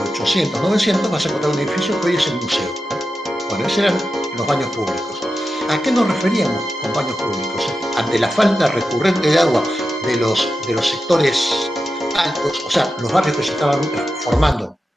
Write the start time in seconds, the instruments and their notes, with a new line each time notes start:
Already playing: grand piano C#4 F4 G#4 A#4, string machine C6
0.06 closed hi-hat, tambourine
0.20 grand piano C#4 F4 G#4 A#4, closed hi-hat, tambourine
0.30 closed hi-hat
0.45 closed hi-hat, tambourine
0.55 grand piano C#4 F4 G#4 C5, closed hi-hat, tambourine
0.69 tambourine
0.80 closed hi-hat
0.94 grand piano C#4 F4 G#4 C5, closed hi-hat, tambourine
1.04 closed hi-hat, tambourine
1.18 closed hi-hat, tambourine
1.29 grand piano D#4 F#4 A#4 C#5, closed hi-hat
1.43 closed hi-hat, tambourine
1.53 closed hi-hat, tambourine
1.68 grand piano D#4 F#4 A#4 C#5, closed hi-hat, tambourine
1.78 closed hi-hat
1.92 grand piano D#4 F#4 A#4 C#5, closed hi-hat, tambourine
2.02 closed hi-hat, tambourine
2.17 grand piano D#4 F#4 A#4 C#5, closed hi-hat, tambourine
2.27 closed hi-hat
2.41 closed hi-hat, tambourine
2.52 grand piano C#4 F4 G#4 C5, closed hi-hat, tambourine
2.65 tambourine
2.76 closed hi-hat
2.90 grand piano C#4 F4 G#4 C5, closed hi-hat, tambourine
3.01 closed hi-hat, tambourine
3.15 closed hi-hat, tambourine
3.25 grand piano C#4 F4 G#4 A#4, closed hi-hat
3.40 closed hi-hat, tambourine
3.50 closed hi-hat, tambourine
3.64 grand piano C#4 F4 G#4 A#4, closed hi-hat, tambourine
3.75 closed hi-hat
3.89 grand piano C#4 F4 G#4 A#4, closed hi-hat, tambourine
3.99 closed hi-hat, tambourine
4.14 grand piano C#4 F4 G#4 A#4, closed hi-hat, tambourine
4.24 closed hi-hat
4.38 closed hi-hat, tambourine
4.48 grand piano C#4 F4 G#4 C5, closed hi-hat, tambourine
4.63 tambourine
4.73 closed hi-hat
4.87 grand piano C#4 F4 G#4 C5, closed hi-hat, tambourine
4.98 closed hi-hat, tambourine
5.12 closed hi-hat, tambourine
5.22 grand piano D#4 F#4 A#4 C#5, closed hi-hat
5.36 closed hi-hat, tambourine
5.47 closed hi-hat, tambourine
5.61 grand piano D#4 F#4 A#4 C#5, closed hi-hat, tambourine
5.71 closed hi-hat
5.86 grand piano D#4 F#4 A#4 C#5, closed hi-hat, tambourine
5.96 closed hi-hat, tambourine
6.10 grand piano D#4 F#4 A#4 C#5, closed hi-hat, tambourine
6.21 closed hi-hat
6.35 closed hi-hat, tambourine
6.45 grand piano C#4 F4 G#4 C5, closed hi-hat, tambourine
6.60 tambourine
6.70 closed hi-hat
6.84 grand piano C#4 F4 G#4 C5, closed hi-hat, tambourine
6.94 closed hi-hat, tambourine
7.08 closed hi-hat, tambourine
7.19 grand piano C#4 F4 G#4 A#4, closed hi-hat
7.33 closed hi-hat, tambourine
7.43 closed hi-hat, tambourine
7.58 grand piano C#4 F4 G#4 A#4, closed hi-hat, tambourine
7.68 closed hi-hat
7.82 grand piano C#4 F4 G#4 A#4, closed hi-hat, tambourine
7.93 closed hi-hat, tambourine
8.06 grand piano C#4 F4 G#4 A#4, closed hi-hat, tambourine
8.17 closed hi-hat
8.31 closed hi-hat, tambourine
8.42 grand piano C#4 F4 G#4 C5, closed hi-hat, tambourine
8.56 tambourine
8.66 closed hi-hat
8.81 grand piano C#4 F4 G#4 C5, closed hi-hat, tambourine
8.90 closed hi-hat, tambourine
9.05 closed hi-hat, tambourine
9.16 grand piano D#4 F#4 A#4 C#5, closed hi-hat
9.30 closed hi-hat, tambourine
9.40 closed hi-hat, tambourine
9.54 grand piano D#4 F#4 A#4 C#5, closed hi-hat, tambourine
9.65 closed hi-hat
9.79 grand piano D#4 F#4 A#4 C#5, closed hi-hat, tambourine
9.89 closed hi-hat, tambourine
10.04 grand piano D#4 F#4 A#4 C#5, closed hi-hat, tambourine
10.14 closed hi-hat
10.28 closed hi-hat, tambourine
10.39 grand piano C#4 F4 G#4 C5, closed hi-hat, tambourine
10.53 tambourine
10.63 closed hi-hat
10.77 grand piano C#4 F4 G#4 C5, closed hi-hat, tambourine
10.87 closed hi-hat, tambourine
11.02 closed hi-hat, tambourine
11.12 grand piano C#4 F4 G#4 A#4, closed hi-hat
11.27 closed hi-hat, tambourine
11.37 closed hi-hat, tambourine
11.50 grand piano C#4 F4 G#4 A#4, closed hi-hat, tambourine
11.62 closed hi-hat
11.76 grand piano C#4 F4 G#4 A#4, closed hi-hat, tambourine
11.86 closed hi-hat, tambourine
12.00 grand piano C#4 F4 G#4 A#4, closed hi-hat, tambourine
12.11 closed hi-hat
12.25 closed hi-hat, tambourine
12.35 grand piano C#4 F4 G#4 C5, closed hi-hat, tambourine
12.49 closed hi-hat, tambourine
12.60 closed hi-hat
12.74 grand piano C#4 F4 G#4 C5, closed hi-hat, tambourine
12.84 closed hi-hat, tambourine
12.99 closed hi-hat, tambourine
13.09 grand piano D#4 F#4 A#4 C#5, closed hi-hat
13.23 closed hi-hat, tambourine
13.34 closed hi-hat, tambourine
13.48 grand piano D#4 F#4 A#4 C#5, closed hi-hat, tambourine
13.58 grand piano D#4 F#4 A#4 C#5, closed hi-hat
13.73 grand piano D#4 F#4 A#4 C#5, closed hi-hat, tambourine
13.83 closed hi-hat, tambourine
13.96 grand piano D#4 F#4 A#4 F5, closed hi-hat, tambourine
14.08 closed hi-hat
14.21 closed hi-hat, tambourine
14.32 grand piano C#4 F4 G#4 C5, string machine C#6, kick, closed hi-hat, crash, tambourine
14.46 analog synth bass C#2, closed hi-hat, tambourine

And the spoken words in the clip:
800, 900, vas a encontrar un edificio que hoy es el museo. Bueno, esos eran los baños públicos. ¿A qué nos referíamos con baños públicos? Ante la falta recurrente de agua de los, de los sectores altos, o sea, los barrios que se estaban formando